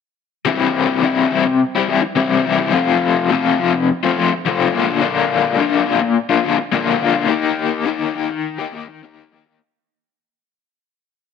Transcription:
0.45 overdriven electric guitar C3 E3 G3 C4 E4
1.02 overdriven electric guitar C3 E3 G3 C4 E4
1.31 overdriven electric guitar E3 G3 C4 E4
1.46 muted overdriven electric guitar stroke
1.76 overdriven electric guitar G3 C4 E4
1.88 overdriven electric guitar E3 G3 C4 E4
2.02 muted overdriven electric guitar stroke
2.16 overdriven electric guitar C3 E3 G3 C4 E4
2.45 overdriven electric guitar E3 G3 C4 E4
2.58 overdriven electric guitar G3 C4 E4
2.72 overdriven electric guitar F2 C3 F3 A3 C4 F4
3.30 overdriven electric guitar F2 C3 F3 A3 C4 F4
3.58 overdriven electric guitar F3 A3 C4 F4
3.74 muted overdriven electric guitar stroke
4.03 overdriven electric guitar F3 A3 C4 F4
4.17 overdriven electric guitar F3 A3 C4 F4
4.33 muted overdriven electric guitar stroke
4.45 overdriven electric guitar F2 C3 F3 A3 C4 F4
4.73 overdriven electric guitar A#2 D3 A#3 D4 F4
4.87 overdriven electric guitar A#3 D4 F4
5.01 overdriven electric guitar A#2 D3 A#3 D4 F4
5.59 overdriven electric guitar A#2 D3 A#3 D4 F4
5.87 overdriven electric guitar D3 A#3 D4 F4
6.01 muted overdriven electric guitar stroke
6.29 overdriven electric guitar A#3 D4 F4
6.43 overdriven electric guitar D3 A#3 D4 F4
6.58 muted overdriven electric guitar stroke
6.72 overdriven electric guitar A#2 D3 A#3 D4 F4
7.00 overdriven electric guitar D3 A#3 D4 F4
7.15 overdriven electric guitar A#3 D4 F4
7.28 overdriven electric guitar D#3 A#3 D#4 G4
7.85 overdriven electric guitar D#3 A#3 D#4 G4
8.14 overdriven electric guitar D#3 A#3 D#4 G4
8.30 muted overdriven electric guitar stroke
8.58 overdriven electric guitar A#3 D#4 G4
8.73 overdriven electric guitar D#3 A#3 D#4 G4
8.88 muted overdriven electric guitar stroke
9.03 overdriven electric guitar D#3 A#3 D#4 G4
9.31 overdriven electric guitar D#3 A#3 D#4 G4
9.46 overdriven electric guitar A#3 D#4 G4

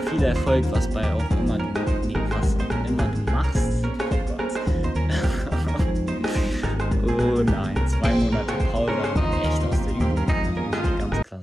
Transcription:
Already playing: marimba A#3 C#4 G#4 C5
0.07 clean electric guitar D#4 C5, cross-stick, shaker
0.18 fingered electric bass D#2, marimba G3 C#4 F4 C5, kick, low conga, shaker
0.35 clean electric guitar D#4 C5, high conga, shaker
0.46 fingered electric bass D#2, clean electric guitar C#4 A#4, shaker
0.63 marimba G3 C#4 F4 C5, shaker
0.75 clean electric guitar A#3 G4, kick, high conga, low conga, shaker
0.91 high conga, shaker
1.03 fingered electric bass D#2, clean electric guitar A#3 G4, shaker
1.19 clean electric guitar C#4 A#4, shaker
1.30 fingered electric bass F2, marimba G#3 D#4 F4 C5, clean electric guitar C4 G#4, kick, low conga, shaker
1.47 shaker
1.60 clean electric guitar C#4 A#4, high conga
1.75 marimba G#3 D#4 F4 C5, clean electric guitar G4 D#5, cross-stick, shaker
1.87 clean electric guitar D#4 C5, kick, shaker
2.03 high conga, shaker
2.15 fingered electric bass G#1, marimba G#3 C4 G4 A#4, clean electric guitar D#4 A#4, cross-stick, high conga, low conga
2.31 clean electric guitar D#4 C5, cross-stick, shaker
2.43 marimba G#3 C4 G4 A#4, kick, low conga, shaker
2.59 clean electric guitar D#4 C5, high conga, shaker
2.70 fingered electric bass A#1, clean electric guitar C#4 A#4, cross-stick, shaker
2.87 marimba G#3 C4 G4 A#4, shaker
2.99 fingered electric bass G#1, clean electric guitar C4 G#4, kick, cross-stick, high conga, low conga, shaker
3.15 high conga, shaker
3.27 fingered electric bass C2, clean electric guitar C4 G#4, cross-stick, high conga, shaker
3.44 clean electric guitar C#4 A#4, shaker
3.55 fingered electric bass A#1, marimba A#3 C#4 G#4 C5, clean electric guitar C4 G#4, kick, low conga, shaker
3.71 shaker
3.84 clean electric guitar C#4 A#4, high conga
3.99 marimba A#3 C#4 G#4 C5, clean electric guitar F4 C#5, cross-stick, shaker
4.11 clean electric guitar F4 C5, kick, shaker
4.27 high conga, shaker
4.39 marimba A#3 C#4 G#4 C5, clean electric guitar C#4 A#4, cross-stick, high conga, low conga
4.55 clean electric guitar D#4 C5, cross-stick, shaker
4.67 fingered electric bass D#2, marimba G3 C#4 F4 C5, kick, low conga, shaker
4.83 clean electric guitar D#4 C5, high conga, shaker
4.95 fingered electric bass D#2, clean electric guitar C#4 A#4, shaker
5.11 marimba G3 C#4 F4 C5, shaker
5.23 clean electric guitar A#3 G4, kick, high conga, low conga, shaker
5.39 high conga, shaker
5.51 fingered electric bass D#2, clean electric guitar A#3 G4, high conga, shaker
5.68 clean electric guitar C#4 A#4, shaker
5.79 fingered electric bass F2, marimba G#3 D#4 F4 C5, clean electric guitar C4 G#4, kick, low conga, shaker
5.95 shaker
6.07 clean electric guitar D#4 C5, high conga, shaker
6.23 marimba G#3 D#4 F4 C5, clean electric guitar G4 D#5, cross-stick, shaker
6.35 clean electric guitar D#4 C5, kick, shaker
6.51 high conga, shaker
6.63 fingered electric bass G#1, marimba G#3 C4 G4 A#4, clean electric guitar D#4 A#4, cross-stick, high conga, low conga, shaker
6.80 clean electric guitar D#4 C5, cross-stick, shaker
6.91 marimba G#3 C4 G4 A#4, kick, low conga, shaker
7.07 clean electric guitar C4 G#4, high conga, shaker
7.19 fingered electric bass A#1, clean electric guitar C4 G#4, cross-stick, shaker
7.35 marimba G#3 C4 G4 A#4, shaker
7.47 fingered electric bass G#1, clean electric guitar A#3 G4, kick, cross-stick, high conga, low conga, shaker
7.64 high conga, shaker
7.76 fingered electric bass C2, clean electric guitar C#4 A#4, cross-stick, high conga, shaker
7.92 clean electric guitar C#4 A#4, shaker
8.03 fingered electric bass A#1, marimba C#3 A#3 C4 G#4, tenor saxophone C4, clean electric guitar C4 G#4, string section G#4 C5 C6, kick, crash, low conga, shaker
8.20 shaker
8.32 clean electric guitar C#4 A#4, high conga
8.48 marimba C#3 A#3 C4 G#4, tenor saxophone C4, clean electric guitar F4 C#5, cross-stick, shaker
8.60 clean electric guitar F4 C5, kick, shaker
8.75 high conga, shaker
8.87 marimba C#3 A#3 C4 G#4, tenor saxophone C#4, clean electric guitar C#4 A#4, cross-stick, high conga, low conga
9.04 clean electric guitar D#4 C5, cross-stick, shaker
9.15 fingered electric bass D#2, marimba C#3 G3 C4 F4, tenor saxophone D#4, string section G4 F5, kick, low conga, shaker
9.32 clean electric guitar D#4 C5, high conga, shaker
9.44 fingered electric bass D#2, clean electric guitar C#4 A#4, shaker
9.60 marimba C#3 G3 C4 F4, shaker
9.72 clean electric guitar A#3 G4, kick, high conga, low conga, shaker
9.88 high conga, shaker
10.00 fingered electric bass D#2, clean electric guitar A#3 G4, tenor saxophone C4, high conga, shaker
10.17 clean electric guitar C#4 A#4, shaker
10.28 fingered electric bass F2, marimba D#3 G#3 C4 F4, clean electric guitar C4 G#4, tenor saxophone D#4, string section G#4 F5 D#6, kick, low conga, shaker
10.44 shaker
10.57 clean electric guitar C#4 A#4, high conga
10.72 marimba D#3 G#3 C4 F4, tenor saxophone F4, clean electric guitar G4 D#5, cross-stick, shaker
10.84 clean electric guitar D#4 C5, kick, shaker
11.00 high conga, shaker
11.12 fingered electric bass G#1, marimba C3 G#3 A#3 G4, tenor saxophone D#4, clean electric guitar D#4 A#4, string section A#4 G5 C6, cross-stick, high conga, low conga

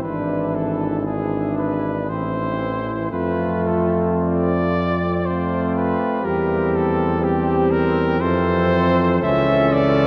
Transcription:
0.02 tuba G#1, trombone E3, trombone section D4, flugelhorn E4, cornet B4
0.55 cornet A4
1.06 trombone E3, trombone section D4, flugelhorn E4, cornet G#4
1.58 cornet B4
2.09 tuba A1, trombone E3, trombone section C4, flugelhorn E4, cornet C5
3.10 tuba F2, trombone A3, trombone section C4, flugelhorn F4, cornet B4
3.67 cornet A4
4.23 cornet D5
5.24 trombone A3, trombone section C4, flugelhorn F4, cornet C5
5.76 cornet B4
6.23 tuba E2, trombone G3, trombone section C4, flugelhorn G4, cornet A#4
6.75 cornet A4
7.21 trombone G3, trombone section C4, flugelhorn G4, cornet G4
7.71 cornet A#4
8.19 tuba F2, trombone E3, trombone section C4, flugelhorn A4, cornet C5
9.20 tuba C#2, trombone E3, trombone section C#4, flugelhorn A4, cornet E5
9.73 cornet D5

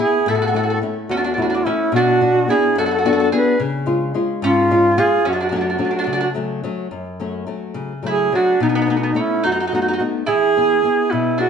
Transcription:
0.00 nylon-string guitar B3 E4 G#4, mandolin E4, duduk G#4
0.26 nylon-string guitar A2, mandolin E4, duduk A4
0.35 mandolin F#4, duduk A4
0.42 mandolin F#4, duduk A4
0.48 mandolin F#4, duduk A4
0.54 nylon-string guitar A3 C#4 E4, mandolin F#4
0.58 duduk A4
0.63 mandolin F#4, duduk A4
0.70 mandolin F#4, duduk A4
0.82 nylon-string guitar A3 C#4 E4
1.09 nylon-string guitar E2, mandolin C#4, duduk F#4
1.17 mandolin D4, duduk F#4
1.24 mandolin D4, duduk F#4
1.34 nylon-string guitar A3, mandolin D4, duduk F#4
1.38 nylon-string guitar C#4 E4, mandolin D4, duduk F#4
1.47 mandolin D4, duduk F#4
1.54 mandolin D4, duduk F#4
1.65 nylon-string guitar A3 C#4 E4, mandolin C#4, duduk E4
1.92 nylon-string guitar B2, duduk F#4
1.96 mandolin D4
2.21 nylon-string guitar B3 D4 F#4
2.48 nylon-string guitar B3 D4 F#4, mandolin E4, duduk G#4
2.76 nylon-string guitar F#2, mandolin F#4, duduk A4
2.86 mandolin F#4, duduk A4
2.91 mandolin F#4, duduk A4
2.99 mandolin F#4, duduk A4
3.05 nylon-string guitar B3 D4 F#4, mandolin F#4, duduk A4
3.13 mandolin F#4, duduk A4
3.20 mandolin F#4, duduk A4
3.32 nylon-string guitar B3 D4 F#4, mandolin G#4, duduk B4
3.60 nylon-string guitar C#3
3.86 nylon-string guitar G#3 C#4 F4
4.14 nylon-string guitar G#3 C#4 F4
4.42 nylon-string guitar G#2, mandolin C#4, duduk F4
4.71 nylon-string guitar G#3 C#4 F4
4.97 nylon-string guitar G#3 C#4 F4, mandolin F4, duduk G#4
5.25 nylon-string guitar F#2, mandolin C#4, duduk F#4
5.33 mandolin D4, duduk F#4
5.41 mandolin D4, duduk F#4
5.49 nylon-string guitar F#3 A3 C#4, mandolin D4, duduk F#4
5.56 mandolin D4, duduk F#4
5.61 mandolin D4, duduk F#4
5.70 mandolin D4, duduk F#4
5.78 nylon-string guitar F#3 A3 C#4, mandolin D4, duduk F#4
5.85 mandolin D4, duduk F#4
5.91 mandolin D4
5.95 mandolin D4, duduk F#4
6.01 mandolin D4, duduk F#4
6.07 nylon-string guitar C#3, duduk F#4
6.13 mandolin D4, duduk F#4
6.21 mandolin D4, duduk F#4
6.34 nylon-string guitar F#3 A3 C#4
6.64 nylon-string guitar F#3 A3 C#4
6.91 nylon-string guitar F#2
7.20 nylon-string guitar F#3 A3 C#4
7.47 nylon-string guitar F#3 A3 C#4
7.74 nylon-string guitar C#3
8.03 nylon-string guitar F#3 A3 C#4, mandolin E4
8.07 duduk G#4
8.32 nylon-string guitar F#3 A3 C#4, mandolin D4, duduk F#4
8.60 nylon-string guitar B2, mandolin B3, duduk D#4
8.69 mandolin B3, duduk D#4
8.75 mandolin B3, duduk D#4
8.82 mandolin B3, duduk D#4
8.87 nylon-string guitar A3 B3 D#4, mandolin B3, duduk D#4
8.97 mandolin B3, duduk D#4
9.03 mandolin B3
9.08 duduk D#4
9.14 nylon-string guitar A3 B3 D#4, mandolin C#4
9.20 duduk E4
9.44 nylon-string guitar F#2, mandolin D#4, duduk F#4
9.52 mandolin D#4, duduk F#4
9.60 mandolin D#4, duduk F#4
9.67 mandolin D#4, duduk F#4
9.72 nylon-string guitar A3 B3 D#4, mandolin D#4, duduk F#4
9.82 mandolin D#4, duduk F#4
9.88 mandolin D#4, duduk F#4
9.93 mandolin D#4, duduk F#4
10.00 nylon-string guitar A3 B3 D#4
10.27 nylon-string guitar E3, mandolin E4, duduk G#4
10.57 nylon-string guitar B3 E4 G#4
10.84 nylon-string guitar B3 E4 G#4
11.10 nylon-string guitar B2, mandolin B3, duduk E4
11.38 nylon-string guitar B3 E4 G#4, mandolin D4, duduk F#4

